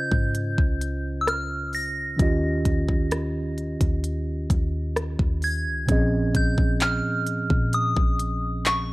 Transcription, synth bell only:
0.00 1.25 G6 medium
1.21 1.28 E6 medium
1.29 1.71 F6 medium
1.75 4.93 A#6 loud
5.44 6.38 G#6 loud
6.36 6.83 G6 medium
6.82 7.77 F6 medium
7.74 8.69 D#6 loud
8.67 8.93 C#6 medium

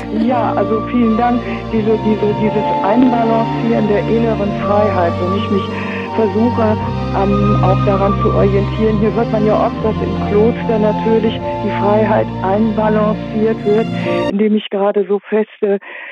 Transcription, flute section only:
0.31 1.33 D6 medium
1.38 1.73 C6 medium
1.71 2.44 A#5 medium
2.43 3.14 A5 medium
3.15 4.25 A#5 medium
4.59 5.64 D6 medium
5.68 6.06 C6 medium
6.06 6.84 A#5 medium
6.84 7.93 D#6 medium
7.93 8.29 D6 medium
8.30 9.02 C6 medium
9.04 10.17 C6 medium
10.17 10.57 G5 medium
10.58 11.13 A5 soft
11.40 12.26 A5 soft
12.27 13.14 A#5 soft

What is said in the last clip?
Ja, also vielen Dank. Diese, diese, dieses Einbalancieren der inneren Freiheit, wenn ich mich versuche, ähm, auch daran zu orientieren. Hier hört man ja oft, dass im Kloster natürlich die Freiheit einbalanciert wird, indem ich gerade so feste,